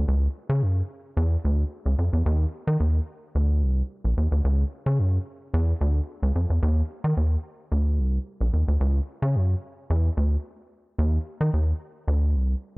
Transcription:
0, 0, Header, 1, 2, 480
1, 0, Start_track
1, 0, Tempo, 545455
1, 72, Time_signature, 4, 2, 24, 8
1, 11240, End_track
2, 0, Start_track
2, 0, Title_t, "Analog synth bass"
2, 0, Program_c, 0, 38
2, 71, Note_on_c, 0, 37, 103
2, 244, Note_off_c, 0, 37, 0
2, 435, Note_on_c, 0, 49, 106
2, 549, Note_on_c, 0, 42, 85
2, 562, Note_off_c, 0, 49, 0
2, 723, Note_off_c, 0, 42, 0
2, 1028, Note_on_c, 0, 40, 112
2, 1202, Note_off_c, 0, 40, 0
2, 1272, Note_on_c, 0, 38, 97
2, 1445, Note_off_c, 0, 38, 0
2, 1633, Note_on_c, 0, 37, 91
2, 1717, Note_off_c, 0, 37, 0
2, 1747, Note_on_c, 0, 41, 79
2, 1841, Note_off_c, 0, 41, 0
2, 1874, Note_on_c, 0, 40, 88
2, 1957, Note_off_c, 0, 40, 0
2, 1987, Note_on_c, 0, 39, 114
2, 2162, Note_off_c, 0, 39, 0
2, 2353, Note_on_c, 0, 51, 101
2, 2436, Note_off_c, 0, 51, 0
2, 2465, Note_on_c, 0, 39, 94
2, 2640, Note_off_c, 0, 39, 0
2, 2949, Note_on_c, 0, 38, 94
2, 3190, Note_on_c, 0, 36, 87
2, 3203, Note_off_c, 0, 38, 0
2, 3364, Note_off_c, 0, 36, 0
2, 3559, Note_on_c, 0, 34, 91
2, 3640, Note_off_c, 0, 34, 0
2, 3672, Note_on_c, 0, 39, 84
2, 3764, Note_off_c, 0, 39, 0
2, 3798, Note_on_c, 0, 38, 93
2, 3880, Note_off_c, 0, 38, 0
2, 3911, Note_on_c, 0, 37, 111
2, 4084, Note_off_c, 0, 37, 0
2, 4278, Note_on_c, 0, 49, 104
2, 4391, Note_on_c, 0, 42, 92
2, 4404, Note_off_c, 0, 49, 0
2, 4564, Note_off_c, 0, 42, 0
2, 4872, Note_on_c, 0, 40, 118
2, 5045, Note_off_c, 0, 40, 0
2, 5111, Note_on_c, 0, 38, 102
2, 5284, Note_off_c, 0, 38, 0
2, 5478, Note_on_c, 0, 37, 101
2, 5560, Note_off_c, 0, 37, 0
2, 5592, Note_on_c, 0, 41, 84
2, 5684, Note_off_c, 0, 41, 0
2, 5719, Note_on_c, 0, 40, 84
2, 5800, Note_off_c, 0, 40, 0
2, 5831, Note_on_c, 0, 39, 121
2, 6004, Note_off_c, 0, 39, 0
2, 6196, Note_on_c, 0, 51, 96
2, 6278, Note_off_c, 0, 51, 0
2, 6310, Note_on_c, 0, 39, 85
2, 6483, Note_off_c, 0, 39, 0
2, 6790, Note_on_c, 0, 38, 94
2, 7030, Note_on_c, 0, 36, 93
2, 7044, Note_off_c, 0, 38, 0
2, 7204, Note_off_c, 0, 36, 0
2, 7397, Note_on_c, 0, 34, 92
2, 7479, Note_off_c, 0, 34, 0
2, 7509, Note_on_c, 0, 39, 83
2, 7602, Note_off_c, 0, 39, 0
2, 7638, Note_on_c, 0, 38, 92
2, 7720, Note_off_c, 0, 38, 0
2, 7748, Note_on_c, 0, 37, 108
2, 7923, Note_off_c, 0, 37, 0
2, 8116, Note_on_c, 0, 49, 103
2, 8231, Note_on_c, 0, 42, 96
2, 8245, Note_off_c, 0, 49, 0
2, 8404, Note_off_c, 0, 42, 0
2, 8713, Note_on_c, 0, 40, 108
2, 8885, Note_off_c, 0, 40, 0
2, 8951, Note_on_c, 0, 38, 97
2, 9124, Note_off_c, 0, 38, 0
2, 9667, Note_on_c, 0, 39, 112
2, 9842, Note_off_c, 0, 39, 0
2, 10037, Note_on_c, 0, 51, 102
2, 10119, Note_off_c, 0, 51, 0
2, 10150, Note_on_c, 0, 39, 89
2, 10324, Note_off_c, 0, 39, 0
2, 10627, Note_on_c, 0, 38, 107
2, 10869, Note_on_c, 0, 36, 93
2, 10883, Note_off_c, 0, 38, 0
2, 11043, Note_off_c, 0, 36, 0
2, 11240, End_track
0, 0, End_of_file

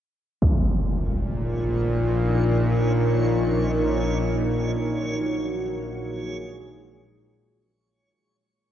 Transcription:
0, 0, Header, 1, 5, 480
1, 0, Start_track
1, 0, Key_signature, -5, "minor"
1, 0, Tempo, 500000
1, 8363, End_track
2, 0, Start_track
2, 0, Title_t, "Synth texture"
2, 0, Program_c, 0, 99
2, 406, Note_on_c, 0, 73, 71
2, 7512, Note_off_c, 0, 73, 0
2, 8363, End_track
3, 0, Start_track
3, 0, Title_t, "Ambient pad"
3, 0, Program_c, 1, 92
3, 411, Note_on_c, 1, 63, 68
3, 853, Note_on_c, 1, 65, 64
3, 895, Note_on_c, 1, 70, 67
3, 2012, Note_on_c, 1, 73, 62
3, 3956, Note_off_c, 1, 65, 0
3, 4113, Note_on_c, 1, 66, 73
3, 5373, Note_off_c, 1, 73, 0
3, 5542, Note_on_c, 1, 68, 74
3, 7492, Note_off_c, 1, 68, 0
3, 7497, Note_off_c, 1, 63, 0
3, 7498, Note_off_c, 1, 70, 0
3, 7499, Note_off_c, 1, 66, 0
3, 8363, End_track
4, 0, Start_track
4, 0, Title_t, "Synth drone"
4, 0, Program_c, 2, 95
4, 398, Note_on_c, 2, 46, 76
4, 401, Note_on_c, 2, 34, 66
4, 7579, Note_off_c, 2, 46, 0
4, 7580, Note_off_c, 2, 34, 0
4, 8363, End_track
5, 0, Start_track
5, 0, Title_t, "Impact"
5, 0, Program_c, 3, 103
5, 403, Note_on_c, 3, 60, 68
5, 581, Note_off_c, 3, 60, 0
5, 8363, End_track
0, 0, End_of_file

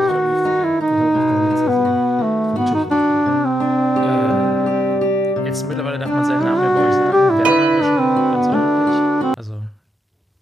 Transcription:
0, 0, Header, 1, 4, 480
1, 0, Start_track
1, 0, Tempo, 700935
1, 785, Time_signature, 3, 2, 24, 8
1, 6397, End_track
2, 0, Start_track
2, 0, Title_t, "Mandolin"
2, 0, Program_c, 0, 25
2, 5102, Note_on_c, 0, 71, 91
2, 6397, Note_off_c, 0, 71, 0
2, 6397, End_track
3, 0, Start_track
3, 0, Title_t, "Duduk"
3, 0, Program_c, 1, 69
3, 0, Note_on_c, 1, 67, 86
3, 58, Note_on_c, 1, 66, 87
3, 68, Note_off_c, 1, 67, 0
3, 434, Note_on_c, 1, 64, 86
3, 445, Note_off_c, 1, 66, 0
3, 550, Note_off_c, 1, 64, 0
3, 554, Note_on_c, 1, 63, 88
3, 1150, Note_on_c, 1, 59, 91
3, 1160, Note_off_c, 1, 63, 0
3, 1521, Note_on_c, 1, 57, 80
3, 1532, Note_off_c, 1, 59, 0
3, 1754, Note_off_c, 1, 57, 0
3, 1762, Note_on_c, 1, 59, 88
3, 1866, Note_off_c, 1, 59, 0
3, 1879, Note_on_c, 1, 63, 81
3, 1930, Note_off_c, 1, 63, 0
3, 1991, Note_on_c, 1, 62, 88
3, 2363, Note_on_c, 1, 60, 81
3, 2373, Note_off_c, 1, 62, 0
3, 3554, Note_off_c, 1, 60, 0
3, 4155, Note_on_c, 1, 62, 83
3, 4398, Note_on_c, 1, 64, 91
3, 4408, Note_off_c, 1, 62, 0
3, 4509, Note_on_c, 1, 66, 99
3, 4520, Note_off_c, 1, 64, 0
3, 4867, Note_off_c, 1, 66, 0
3, 4879, Note_on_c, 1, 67, 93
3, 4996, Note_on_c, 1, 64, 95
3, 5007, Note_off_c, 1, 67, 0
3, 5359, Note_on_c, 1, 62, 93
3, 5369, Note_off_c, 1, 64, 0
3, 5473, Note_on_c, 1, 60, 90
3, 5483, Note_off_c, 1, 62, 0
3, 5717, Note_on_c, 1, 59, 84
3, 5727, Note_off_c, 1, 60, 0
3, 5846, Note_on_c, 1, 62, 97
3, 5856, Note_off_c, 1, 59, 0
3, 6312, Note_off_c, 1, 62, 0
3, 6316, Note_on_c, 1, 60, 82
3, 6397, Note_off_c, 1, 60, 0
3, 6397, End_track
4, 0, Start_track
4, 0, Title_t, "Steel-string acoustic guitar"
4, 0, Program_c, 2, 25
4, 0, Note_on_c, 2, 59, 49
4, 0, Note_on_c, 2, 63, 60
4, 63, Note_on_c, 2, 51, 56
4, 300, Note_off_c, 2, 63, 0
4, 308, Note_on_c, 2, 63, 59
4, 543, Note_off_c, 2, 63, 0
4, 551, Note_on_c, 2, 63, 53
4, 756, Note_off_c, 2, 51, 0
4, 758, Note_off_c, 2, 59, 0
4, 760, Note_off_c, 2, 63, 0
4, 786, Note_on_c, 2, 47, 62
4, 1031, Note_on_c, 2, 59, 50
4, 1266, Note_on_c, 2, 66, 58
4, 1497, Note_on_c, 2, 51, 53
4, 1506, Note_off_c, 2, 47, 0
4, 1744, Note_off_c, 2, 66, 0
4, 1752, Note_on_c, 2, 66, 63
4, 1985, Note_off_c, 2, 66, 0
4, 1993, Note_on_c, 2, 66, 59
4, 2193, Note_off_c, 2, 51, 0
4, 2200, Note_off_c, 2, 59, 0
4, 2201, Note_off_c, 2, 66, 0
4, 2232, Note_on_c, 2, 48, 67
4, 2467, Note_on_c, 2, 62, 53
4, 2712, Note_on_c, 2, 67, 66
4, 2946, Note_on_c, 2, 55, 60
4, 3184, Note_off_c, 2, 67, 0
4, 3192, Note_on_c, 2, 67, 66
4, 3424, Note_off_c, 2, 67, 0
4, 3432, Note_on_c, 2, 67, 60
4, 3640, Note_off_c, 2, 48, 0
4, 3640, Note_off_c, 2, 67, 0
4, 3671, Note_on_c, 2, 48, 71
4, 3691, Note_off_c, 2, 62, 0
4, 3906, Note_off_c, 2, 55, 0
4, 3910, Note_on_c, 2, 60, 52
4, 4146, Note_on_c, 2, 62, 60
4, 4387, Note_on_c, 2, 55, 58
4, 4632, Note_off_c, 2, 62, 0
4, 4635, Note_on_c, 2, 62, 66
4, 4871, Note_off_c, 2, 62, 0
4, 4874, Note_on_c, 2, 62, 57
4, 5076, Note_off_c, 2, 55, 0
4, 5078, Note_off_c, 2, 48, 0
4, 5078, Note_off_c, 2, 60, 0
4, 5108, Note_on_c, 2, 50, 68
4, 5349, Note_off_c, 2, 62, 0
4, 5352, Note_on_c, 2, 59, 53
4, 5590, Note_on_c, 2, 66, 62
4, 5833, Note_on_c, 2, 57, 56
4, 6071, Note_off_c, 2, 66, 0
4, 6074, Note_on_c, 2, 66, 65
4, 6303, Note_off_c, 2, 66, 0
4, 6306, Note_on_c, 2, 66, 59
4, 6397, Note_off_c, 2, 50, 0
4, 6397, Note_off_c, 2, 57, 0
4, 6397, Note_off_c, 2, 59, 0
4, 6397, Note_off_c, 2, 66, 0
4, 6397, End_track
0, 0, End_of_file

